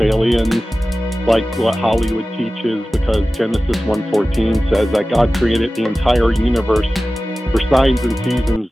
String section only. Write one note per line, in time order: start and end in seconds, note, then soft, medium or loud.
0.00 2.90 F#3 medium
0.00 2.90 D#4 medium
0.00 2.90 B4 medium
2.93 6.12 E3 medium
2.93 6.12 C#4 medium
2.93 8.56 B4 medium
6.16 8.56 F#3 medium
6.16 8.56 D#4 medium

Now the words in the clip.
aliens like what Hollywood teaches because Genesis 1:14 says that God created the entire universe for signs and seasons,